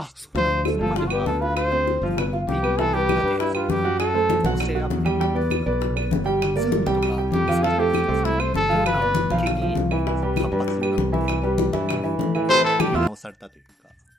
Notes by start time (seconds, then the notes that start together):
0.35 D2 F3 F4 C5, high bongo
0.50 high bongo
0.65 A3 A4, high bongo, claves
0.81 G1 F3 F4 A4
0.96 F4, high bongo
1.06 F#4
1.10 B3 G4 B4, high bongo, claves
1.26 D2 A4, high bongo, low bongo
1.41 F4 B4 F5, high bongo
1.57 C5, high bongo, claves
1.72 C4 C5, high bongo
1.87 high bongo
2.02 G1 F3 F4
2.17 B3 B4, high bongo, claves
2.33 F4 F5, high bongo
2.48 C2 G4, high bongo, low bongo
2.63 B3 B4, high bongo, claves
2.79 E3 E4 A4 E5, high bongo, high conga
2.94 G3 G4 B4, high bongo, high conga
3.09 high bongo, high conga, claves
3.24 G2 G3 G4 B4, high conga
3.39 E4, high bongo, high conga
3.54 G3 F4 G4 B4, high bongo, high conga, claves
3.68 F#2 G4, high bongo, low bongo, high conga
3.84 F#3 F#4 F#5, high bongo
4.00 A4, high bongo, high conga, claves
4.14 A3 A4 C5, high bongo, high conga
4.30 high bongo, high conga
4.44 B1 F#3 F#4 F#5, high conga
4.60 high bongo, high conga, claves
4.74 F#3 F#4 F#5, high bongo, high conga
4.90 E2, high bongo, low bongo, high conga
5.05 G3 G4 G5, high bongo, high conga, claves
5.20 G3 G4 G5, high bongo, high conga
5.35 B3 B4 D5, high bongo, high conga
5.50 high bongo, high conga, claves
5.66 B1 B3 B4 D5, high conga
5.80 high bongo, high conga
5.96 B3 B4 D5, high bongo, high conga, claves
6.11 G1, high bongo, low bongo, high conga
6.24 G3 G4 G5, high bongo
6.42 high bongo, high conga, claves
6.56 A#3 A#4 D5, high bongo, high conga
6.72 high bongo, high conga
6.86 C2 G3 G4 G5, high conga
7.02 high bongo, high conga, claves
7.17 G3 G4 G5, high bongo, high conga
7.32 F2 G4, high bongo, low bongo, high conga
7.48 F3 F4 F5, high bongo, high conga, claves
7.63 F3 F4 A4 F5, high bongo, high conga
7.77 A3 G4 A4 C5, high bongo, high conga
7.94 high bongo, high conga, claves
8.08 C2 A3 A4 C5, high conga
8.25 E4, high bongo, high conga
8.39 A3 A4 C5, high bongo, high conga, claves
8.54 G1 A4, high bongo, low bongo, high conga
8.69 F3 F4 F5, high bongo
8.85 B4, high bongo, high conga, claves
9.00 B3 B4 D5, high bongo, high conga
9.15 high bongo, high conga
9.30 B1 F3 F4 F5, high conga
9.46 high bongo, high conga, claves
9.61 F3 F4 F5, high bongo, high conga
9.75 C2, high bongo, low bongo, high conga
9.91 E3 E4 E5, high bongo, claves
10.07 E3 E4 E5, high bongo, high conga
10.22 G3 G4 B4, high bongo, high conga
10.36 high bongo, high conga, claves
10.52 G2 G3 G4 B4, high conga
10.68 high bongo, high conga
10.81 G3 G4 B4, high bongo, high conga, claves
10.98 C2, high bongo, low bongo, high conga
11.12 E3 E4 E5, high bongo, high conga
11.28 high bongo, high conga, claves
11.43 G3 G4 B4, high bongo, high conga
11.58 high bongo, high conga
11.73 G2 E3 E4 E5, high conga
11.89 high bongo, high conga, claves
12.03 E3 E4 E5, high bongo, high conga
12.19 A2, high bongo, low bongo, high conga
12.35 E3 E4 E5, high bongo, claves
12.49 C3 E3 E4 C5 E5, high bongo, high conga
12.64 A2 A4, high conga
12.79 G2 G3 G4 G5, high bongo, high conga, claves
12.94 E2 F2 E4 F4 E5 E6, high bongo, high conga